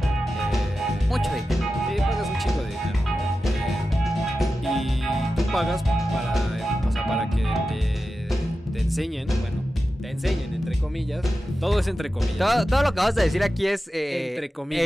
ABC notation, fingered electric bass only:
X:1
M:4/4
L:1/16
Q:1/4=123
K:Alyd
V:1 name="Fingered electric bass" clef=bass
E,,,3 G,,, z F,,, z G,,, G,,,2 E,,,2 E,, z E,,, D,,, | E,,,3 F,,, z E,,, z F,,, G,,,2 F,,,2 z E,,, =G,,, ^G,,, | A,,,3 C,, z B,,, z C,, C,,2 A,,,2 A,, z A,,, G,,, | A,,,3 B,,, z A,,, z B,,, A,, z A,, G,, A,, A,,, z D,,, |
[K:F#m] E,,,2 z E,,, z E,, z C,, E,,2 z E,,, F,,,2 =C,,2 | C,,2 z C, C,,2 E,,2 C,,2 B,,,2 z2 =F,,,2 | F,,,2 z F,,, z F,, z E,, F,,2 z F,,, G,,,2 ^A,,,2 |]